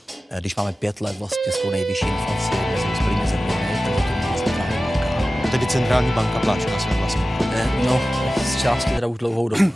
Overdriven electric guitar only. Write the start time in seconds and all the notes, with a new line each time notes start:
2.02 A2 E3 A3 B3 E4
2.51 A2 E3 A3 B3 E4
2.75 A2 E3 A3 B3 E4
2.99 A2 E3 A3 B3 E4
3.49 A2 E3 A3 B3 E4
3.73 A2 E3 A3 B3 E4
3.98 E2 B2 E3 G3 B3 E4
4.47 E2 B2 E3 G3 B3 E4
4.70 E2 B2 E3 G3 B3 E4
4.95 E2 B2 E3 G3 B3 E4
5.43 E2 B2 E3 G3 B3 E4
5.69 E2 B2 E3 G3 B3 E4
5.93 A2 E3 A3 B3 E4
6.42 A2 E3 A3 B3 E4
6.66 A2 E3 A3 B3 E4
6.90 A2 E3 A3 B3 E4
7.40 A2 E3 A3 B3 E4
7.64 C3 E3 G3 C4 E4
7.90 C3 E3 G3 C4 E4
8.38 C3 E3 G3 C4 E4
8.62 C3 E3 G3 C4 E4
8.87 C3 E3 G3 C4 E4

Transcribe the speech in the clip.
když máme pět let vlastně skoro nejvyšší inflaci mezi vyspělými zeměmi, tak za to může centrální banka. Tedy centrální banka pláče na svém vlastním hrobu. Eh, no, z části teda už dlouhou dobu.